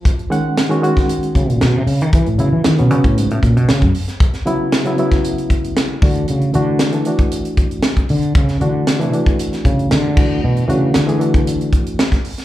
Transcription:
Already playing: fretless electric bass F3
0.05 kick, closed hi-hat
0.19 closed hi-hat
0.30 reed electric piano D#3 G#3 C#4 F#5, closed hi-hat
0.57 snare, closed hi-hat
0.69 reed electric piano D#3 G#3 C#4 F#4, closed hi-hat
0.81 reed electric piano D#3 G#3 C#4 F#4, closed hi-hat
0.97 kick, snare, closed hi-hat
1.09 closed hi-hat
1.23 closed hi-hat
1.35 fretless electric bass C#3, kick, closed hi-hat
1.50 fretless electric bass A#2, closed hi-hat
1.61 fretless electric bass B2, snare, closed hi-hat
1.76 fretless electric bass C3
1.87 fretless electric bass C#3, open hi-hat
2.01 fretless electric bass D#3, closed hi-hat
2.13 fretless electric bass E3, kick, closed hi-hat
2.26 fretless electric bass A2, closed hi-hat
2.38 reed electric piano C#3 F#3 B3 E4, fretless electric bass C#3, closed hi-hat
2.52 fretless electric bass E3
2.64 fretless electric bass D#3, snare, closed hi-hat
2.78 fretless electric bass B2, reed electric piano C#3 F#3 B3 C#4, closed hi-hat
2.90 reed electric piano C#3 F#3 B3 C#4, fretless electric bass C#3, closed hi-hat
3.04 fretless electric bass A2, kick, closed hi-hat
3.18 fretless electric bass G#2, closed hi-hat
3.30 fretless electric bass A2, closed hi-hat
3.43 fretless electric bass A#2, kick, closed hi-hat
3.57 fretless electric bass B2, closed hi-hat
3.69 fretless electric bass C#3, snare, closed hi-hat
3.82 fretless electric bass F#2, kick, closed hi-hat
3.94 open hi-hat
4.08 snare, closed hi-hat
4.20 kick, closed hi-hat
4.34 snare, closed hi-hat
4.45 reed electric piano C#3 F#3 B3 E4, closed hi-hat
4.72 snare, closed hi-hat
4.85 reed electric piano C#3 F#3 B3 E4, closed hi-hat
4.97 reed electric piano C#3 F#3 B3 E4, closed hi-hat
5.12 kick, snare, closed hi-hat
5.24 closed hi-hat
5.38 closed hi-hat
5.50 kick, closed hi-hat
5.64 closed hi-hat
5.77 snare, closed hi-hat
6.01 fretless electric bass D3, reed electric piano E3 A3 D4 F#4, kick, open hi-hat
6.15 closed hi-hat
6.28 fretless electric bass C#3, closed hi-hat
6.41 closed hi-hat
6.53 fretless electric bass D3, reed electric piano E3 A3 D4 F#4, closed hi-hat
6.79 snare, closed hi-hat
6.92 reed electric piano E3 A3 D4 A4, closed hi-hat
7.05 reed electric piano E3 A3 D4 F#4, closed hi-hat
7.18 kick, closed hi-hat
7.31 closed hi-hat
7.45 closed hi-hat
7.57 kick, closed hi-hat
7.71 closed hi-hat
7.83 snare, closed hi-hat
7.97 kick, closed hi-hat
8.09 fretless electric bass D3, open hi-hat
8.23 closed hi-hat
8.35 fretless electric bass C#3, kick, closed hi-hat
8.49 snare, closed hi-hat
8.60 fretless electric bass D3, reed electric piano E3 A3 D4 F#4, closed hi-hat
8.87 snare, closed hi-hat
9.00 reed electric piano E3 A3 D4 E4, closed hi-hat
9.13 reed electric piano E3 A3 D4 F#4, closed hi-hat
9.26 kick, closed hi-hat
9.39 closed hi-hat
9.53 snare, closed hi-hat
9.65 fretless electric bass C#3, kick, closed hi-hat
9.79 closed hi-hat
9.91 fretless electric bass D3, snare, closed hi-hat
10.16 reed electric piano E3 A3 D4 F#4, kick, crash
10.44 fretless electric bass B2
10.56 closed hi-hat
10.68 fretless electric bass C#3, reed electric piano E3 A3 D4 F#4, closed hi-hat
10.94 fretless electric bass D3, snare, closed hi-hat
11.07 reed electric piano E3 A3 D4 G#4, closed hi-hat
11.20 reed electric piano E3 A3 D4 F#4, closed hi-hat
11.34 kick, closed hi-hat
11.47 closed hi-hat
11.61 closed hi-hat
11.73 kick, closed hi-hat
11.86 closed hi-hat
11.99 snare, closed hi-hat
12.12 kick, snare, closed hi-hat
12.24 open hi-hat
12.38 snare, closed hi-hat

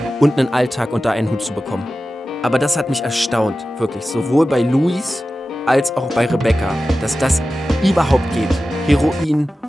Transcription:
0.05 clean electric guitar A#3 F4
0.25 clean electric guitar A#3 G4
0.66 clean electric guitar C4 A4
0.85 clean electric guitar D#4 A#4
1.26 clean electric guitar D#4 C5
1.46 clean electric guitar C4 A4
1.66 clean electric guitar A#3 G4
1.86 clean electric guitar C4 A4
2.27 clean electric guitar D4 A#4
2.47 clean electric guitar F4 C5
2.88 clean electric guitar A#3 F4
3.28 clean electric guitar A#3 F4
3.48 clean electric guitar A#3 G4
3.89 clean electric guitar C4 A4
4.08 clean electric guitar C#4 A#4
4.49 clean electric guitar F4 C5
4.69 clean electric guitar C4 A4
4.89 clean electric guitar C4 G4
5.09 clean electric guitar C4 A4
5.50 clean electric guitar D4 A#4
5.70 clean electric guitar F4 C5
6.10 clean electric guitar A3 F4, snare
6.20 high tom
6.30 mid tom
6.40 floor tom
6.49 picked electric bass D#2, overdriven electric guitar D#3 A#3 C4 G4, clean electric guitar A#3 F4, kick, ride
6.69 picked electric bass D#2, clean electric guitar A#3 G4, open hi-hat
6.89 picked electric bass D#2, kick, snare, hi-hat pedal, ride
7.09 picked electric bass D#2, overdriven electric guitar D#3 A#3 C4 G4, clean electric guitar C4 A4, open hi-hat
7.30 picked electric bass D#2, clean electric guitar D#4 A#4, kick, hi-hat pedal, ride
7.49 picked electric bass D#2, overdriven electric guitar D#3 A#3 C4 G4, open hi-hat
7.69 picked electric bass D#2, overdriven electric guitar D#3 A#3 C4 G4, clean electric guitar D#4 C5, kick, snare, hi-hat pedal, ride
7.80 overdriven electric guitar A#3 C4 G4
7.90 picked electric bass D#2, overdriven electric guitar D#3 A#3 C4 G4, clean electric guitar C4 A4, open hi-hat
8.09 overdriven electric guitar F2 C3 F3 A#3 C4 F4, picked electric bass F2, clean electric guitar A#3 G4, kick, hi-hat pedal, ride
8.30 picked electric bass F2, clean electric guitar C4 A4, open hi-hat
8.50 kick, snare, hi-hat pedal, ride
8.69 picked electric bass F2, overdriven electric guitar F3 A#3 C4 F4, clean electric guitar D4 A#4, open hi-hat
8.90 picked electric bass F2, clean electric guitar F4 C5, kick, hi-hat pedal, ride
9.11 picked electric bass F2, overdriven electric guitar F3 A#3 C4 F4, open hi-hat

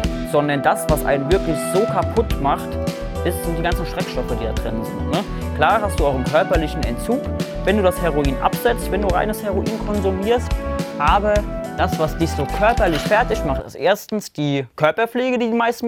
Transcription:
Already playing: clean electric guitar E3 G4, analog synth pad G4, soft synth lead E5
0.03 analog synth bass E1, analog synth pad E3 B3, fm electric piano E3 B3 E4 G4 E5, kick, snare, crash
0.88 analog synth bass E1, fm electric piano B3 E4 G4 E5, kick, snare
1.31 analog synth bass E1, fm electric piano B3 E4 G4 E5, kick, snare, crash
1.47 soft synth lead E5
1.74 snare
1.88 high tom
2.02 mid tom
2.17 floor tom
2.30 analog synth bass E1, analog synth pad E3 B3 G4, fm electric piano E3 B3 E4 G4 E5, clean electric guitar G3 G4, soft synth lead C#5, kick, closed hi-hat
2.59 clean electric guitar D4, closed hi-hat
2.72 analog synth bass E2, fm electric piano B3 E4 G4 E5, clean electric guitar E4
2.87 clean electric guitar B3, snare, closed hi-hat
3.01 analog synth bass E1
3.15 analog synth bass E2, clean electric guitar G4, soft synth lead B4, closed hi-hat
3.43 analog synth bass G1, clean electric guitar E4, closed hi-hat
3.72 analog synth bass E1, clean electric guitar G4, kick, closed hi-hat
4.00 clean electric guitar B3, soft synth lead A4, snare, closed hi-hat
4.14 analog synth bass E1
4.28 analog synth bass A1, fm electric piano B3 E4 G4 E5, clean electric guitar G4, closed hi-hat
4.42 analog synth bass B1
4.56 analog synth bass E1, analog synth pad D3 C#5, fm electric piano E3 B3 D4 F#4 C#5, clean electric guitar F#3 D4, soft synth lead B4, kick, closed hi-hat
4.85 clean electric guitar B3, closed hi-hat
4.99 analog synth bass E2, fm electric piano D3 B3 F#4 C#5, clean electric guitar C#4
5.13 clean electric guitar F#3, snare, closed hi-hat
5.27 analog synth bass E1
5.41 analog synth bass E2, clean electric guitar D4, closed hi-hat
5.70 analog synth bass E2, clean electric guitar C#4, closed hi-hat
5.84 analog synth bass E2
5.98 clean electric guitar D4, soft synth lead F#5, kick, closed hi-hat
6.12 analog synth bass D2
6.26 clean electric guitar F#3, snare, closed hi-hat
6.40 fm electric piano B3 D4 F#4 C#5
6.55 analog synth bass B1, clean electric guitar D4, kick, closed hi-hat
6.82 analog synth bass E1, fm electric piano E3 A3 D4 F#4 D5, clean electric guitar F#3 D4, analog synth pad D4 F#4, soft synth lead D5, kick, closed hi-hat
7.11 clean electric guitar A3, closed hi-hat
7.25 analog synth bass E2, fm electric piano A3 D4 F#4 D5
7.40 clean electric guitar F#3, snare, closed hi-hat
7.54 analog synth bass E1
7.68 analog synth bass E2, clean electric guitar D4, soft synth lead C#5, closed hi-hat
7.96 analog synth bass F#1, clean electric guitar A3, closed hi-hat
8.25 analog synth bass E1, clean electric guitar D4, soft synth lead C#5, kick, closed hi-hat
8.53 clean electric guitar F#3, soft synth lead B4, snare, closed hi-hat
8.67 analog synth bass E1
8.81 analog synth bass A1, fm electric piano A3 D4 F#4 D5, clean electric guitar D4, soft synth lead A4, closed hi-hat
8.95 analog synth bass B1
9.09 analog synth bass E1, fm electric piano E3 A3 C#4 E4 C#5, clean electric guitar E3 C#4, analog synth pad A3 C#4 E4, kick, closed hi-hat
9.38 clean electric guitar A3, closed hi-hat
9.51 analog synth bass E2, fm electric piano A3 C#4 E4 C#5
9.66 clean electric guitar E3, snare, closed hi-hat
9.80 analog synth bass E1
9.94 analog synth bass E2, clean electric guitar C#4, closed hi-hat
10.22 analog synth bass E2, clean electric guitar A3, closed hi-hat
10.37 analog synth bass E2
10.51 clean electric guitar C#4, soft synth lead C#5, kick, closed hi-hat
10.65 analog synth bass C#2
10.79 clean electric guitar E3, snare, closed hi-hat
10.93 fm electric piano A3 C#4 E4 C#5
11.07 analog synth bass B1, clean electric guitar C#4, kick, closed hi-hat
11.35 analog synth bass E1, fm electric piano E3 B3 E4 G4 E5, analog synth pad E3 B3 G4, clean electric guitar G3 E4, soft synth lead E5, kick, closed hi-hat
11.64 clean electric guitar A3, soft synth lead F#5, closed hi-hat
11.78 analog synth bass E2, fm electric piano B3 E4 G4 E5, clean electric guitar B3
11.92 clean electric guitar G3, snare, closed hi-hat
12.06 analog synth bass E1
12.21 analog synth bass E2, clean electric guitar D4, soft synth lead G5, closed hi-hat
12.35 clean electric guitar E4
12.49 analog synth bass G1, clean electric guitar B3, soft synth lead G5, closed hi-hat
12.77 analog synth bass E1, clean electric guitar E4, soft synth lead E5, kick, closed hi-hat
13.06 clean electric guitar G3, snare, closed hi-hat
13.20 analog synth bass E1
13.34 analog synth bass A1, fm electric piano B3 E4 G4 E5, clean electric guitar E4, closed hi-hat
13.48 analog synth bass B1

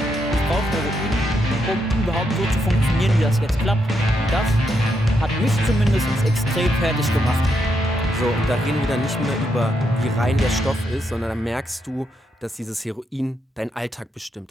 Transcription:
Already playing: overdriven electric guitar D3 A3 D4
0.14 ride, tambourine
0.25 tambourine
0.31 overdriven electric guitar G2 D3, kick, ride, tambourine
0.36 overdriven electric guitar G3
0.43 tambourine
0.53 kick, ride, tambourine
0.64 tambourine
0.72 snare, ride, tambourine
0.83 tambourine
0.92 ride, tambourine
1.03 tambourine
1.12 overdriven electric guitar A2, kick, crash
1.32 overdriven electric guitar A2, kick
1.45 overdriven electric guitar C3
1.51 snare, crash
1.56 overdriven electric guitar A2
1.63 overdriven electric guitar A2
1.74 overdriven electric guitar A2
1.90 overdriven electric guitar A2, kick, crash
2.04 muted overdriven electric guitar stroke
2.14 overdriven electric guitar D#3
2.26 overdriven electric guitar A2
2.30 snare, crash
2.44 overdriven electric guitar A2
2.50 kick
2.55 overdriven electric guitar A2
2.70 overdriven electric guitar A2, kick, crash
2.82 overdriven electric guitar C3
2.90 kick
3.03 overdriven electric guitar A2
3.08 snare, crash
3.22 overdriven electric guitar A2
3.49 kick, crash
3.61 overdriven electric guitar A2
3.89 muted overdriven electric guitar stroke, snare, crash
4.01 overdriven electric guitar A2
4.09 kick
4.29 overdriven electric guitar A2, kick, tambourine, crash
4.48 overdriven electric guitar A2, kick, tambourine
4.60 overdriven electric guitar C3
4.67 overdriven electric guitar A2, snare, tambourine, crash
4.80 overdriven electric guitar A2
4.86 tambourine
4.92 overdriven electric guitar A2
5.07 overdriven electric guitar A2, kick, tambourine, crash
5.21 muted overdriven electric guitar stroke
5.27 overdriven electric guitar D#3, tambourine
5.40 overdriven electric guitar A2
5.47 snare, tambourine, crash
5.58 overdriven electric guitar A2
5.67 overdriven electric guitar A2, kick, tambourine
5.87 overdriven electric guitar A2, kick, snare, tambourine
5.95 overdriven electric guitar C3
6.07 snare, tambourine
6.17 overdriven electric guitar A2
6.26 tambourine
6.37 overdriven electric guitar A2
6.46 overdriven electric guitar C3, high tom, tambourine
6.65 overdriven electric guitar A2, kick, mid tom, tambourine
6.87 overdriven electric guitar D3, tambourine
7.04 overdriven electric guitar A2, floor tom, tambourine
7.26 overdriven electric guitar C3, floor tom, tambourine
7.44 overdriven electric guitar A2 E3, kick, crash, tambourine
7.51 overdriven electric guitar A3
7.65 kick, crash
7.84 crash
8.04 kick, crash
8.24 crash
8.44 kick, crash
8.65 crash
8.84 kick, crash
9.03 crash
9.23 snare
9.41 high tom
9.62 high tom
9.81 mid tom
10.03 mid tom
10.23 floor tom
10.39 overdriven electric guitar A2 E3, kick, snare, crash
10.44 overdriven electric guitar A3

